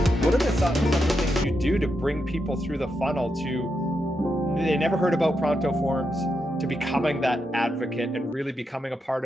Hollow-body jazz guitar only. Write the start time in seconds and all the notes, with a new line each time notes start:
0.04 A3 D4 F4 A#4
0.21 A3 D4 F4 A#4
0.82 A3 D4 F4 A#4
1.41 G3 D4 E4
1.46 F4 C5
4.19 G3 D4 G4
4.23 F4 C5
6.96 A#3 F4
7.01 A4 D5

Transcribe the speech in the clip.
What are the some of the things you do to bring people through the funnel to they never heard about Pronto Forms to becoming that advocate and really becoming a part